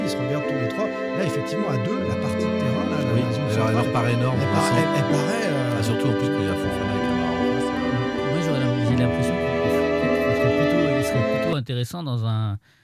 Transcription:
0.00 1.95 G2 soft
0.00 0.66 G3 soft
0.00 0.45 D4 medium
0.00 4.34 A4 soft
0.00 4.33 C5 soft
0.00 1.98 E5 soft
0.43 0.77 C4 soft
0.43 1.61 C4 soft
0.43 0.78 E4 soft
0.43 0.78 A4 soft
0.81 1.17 C4 soft
1.19 1.55 C4 soft
1.19 1.56 E4 soft
1.19 1.56 A4 soft
1.57 1.99 G3 soft
1.98 4.28 F#2 soft
1.98 3.18 A3 medium
1.98 4.29 D#5 soft
2.39 3.01 F#3 soft
2.77 3.13 C4 soft
2.77 3.13 D#4 soft
2.77 3.13 A4 soft
3.16 3.57 B3 medium
3.16 3.55 C4 soft
3.55 4.32 C4 medium
3.55 3.91 C4 soft
3.55 3.91 D#4 soft
3.55 3.91 A4 soft
3.94 4.33 F#3 soft
4.32 6.59 G2 soft
4.32 5.11 E4 medium
4.32 8.91 G4 soft
4.32 8.86 B4 soft
4.32 8.92 D5 soft
4.72 5.32 D3 soft
5.10 5.44 B3 soft
5.10 6.24 D4 medium
5.10 5.44 D4 soft
5.10 5.44 G4 soft
5.47 5.84 B3 soft
5.86 6.21 B3 soft
5.86 6.21 D4 soft
5.86 6.21 G4 soft
6.23 6.63 D3 soft
6.62 8.86 B1 medium
6.62 7.78 B3 medium
7.00 7.61 B2 soft
7.39 7.73 B3 soft
7.39 7.73 D4 soft
7.39 7.74 G4 soft
7.76 8.13 B3 soft
7.76 8.14 C4 medium
8.14 8.48 B3 soft
8.14 8.48 D4 soft
8.14 8.91 D4 medium
8.14 8.49 G4 soft
8.51 8.89 B2 soft
8.88 11.09 E2 medium
8.88 10.02 B3 medium
8.88 11.15 G#4 soft
8.88 11.16 D5 soft
8.88 11.53 E5 medium
9.28 9.88 B2 soft
9.64 9.98 B3 soft
9.64 9.99 D4 soft
9.64 9.99 G#4 soft
10.01 10.37 B3 soft
10.01 10.40 C4 medium
10.38 10.72 B3 soft
10.38 11.13 D4 medium
10.38 10.73 D4 soft
10.38 10.73 G#4 soft
10.75 11.14 B2 soft
11.13 11.53 A2 soft
11.13 11.53 C4 medium
11.13 11.53 A4 soft
11.13 11.53 C5 soft

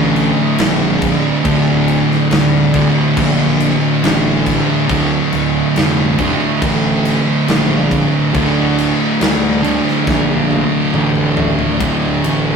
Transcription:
0.00 0.29 A1 loud
0.00 0.57 D2 medium
0.00 0.57 A2 medium
0.00 0.61 D3 medium
0.16 crash medium
0.57 1.16 A#1 medium
0.57 1.44 D2 medium
0.57 1.43 A2 medium
0.57 snare loud
0.57 crash medium
0.62 1.48 D3 medium
1.02 kick medium
1.02 crash medium
1.44 2.76 D2 medium
1.44 2.01 D2 loud
1.44 2.72 A2 medium
1.44 2.73 D3 medium
1.44 kick loud
1.44 crash medium
1.88 crash medium
2.12 snare soft
2.31 2.88 D2 medium
2.31 snare loud
2.31 crash medium
2.73 4.01 D2 medium
2.73 4.01 A2 medium
2.73 4.05 D3 medium
2.73 kick medium
2.73 crash medium
3.17 3.73 A#1 loud
3.17 kick loud
3.17 crash medium
3.60 crash medium
4.02 4.59 A1 medium
4.02 4.87 D2 medium
4.02 4.87 A2 medium
4.02 4.91 D3 medium
4.02 snare loud
4.02 crash medium
4.46 kick medium
4.46 crash medium
4.88 5.17 D1 medium
4.88 6.21 D2 medium
4.88 6.16 A2 medium
4.88 6.17 D3 loud
4.88 kick loud
4.88 crash medium
5.33 5.61 D1 medium
5.33 crash medium
5.76 6.32 F1 medium
5.76 snare loud
5.76 crash medium
6.18 7.47 D2 medium
6.18 7.46 A2 medium
6.18 7.50 D3 medium
6.18 kick medium
6.18 crash medium
6.62 7.18 A1 loud
6.62 kick loud
6.62 crash medium
7.05 crash medium
7.47 8.05 A#1 medium
7.47 8.33 D2 medium
7.47 8.32 A2 medium
7.47 8.37 D3 medium
7.47 snare loud
7.47 crash medium
7.91 kick medium
7.91 crash medium
8.34 9.61 D2 loud
8.34 8.91 D2 medium
8.34 9.62 A2 loud
8.34 9.62 D3 medium
8.34 kick loud
8.34 crash medium
8.78 crash medium
9.21 9.78 D2 medium
9.21 snare loud
9.21 crash medium
9.63 10.92 D2 medium
9.63 10.92 A2 medium
9.63 10.91 D3 medium
9.63 crash medium
9.88 snare soft
10.07 10.64 A#1 loud
10.07 kick loud
10.07 snare medium
10.51 high tom medium
10.93 11.51 A1 medium
10.93 11.78 D2 medium
10.93 11.79 A2 medium
10.93 11.80 D3 medium
10.93 mid tom medium
11.15 mid tom medium
11.37 floor tom loud
11.59 floor tom medium
11.79 12.18 D1 medium
11.79 12.55 D2 medium
11.79 12.55 A2 medium
11.79 12.55 D3 loud
11.79 kick loud
11.79 ride medium
12.24 12.55 A1 medium
12.24 ride medium

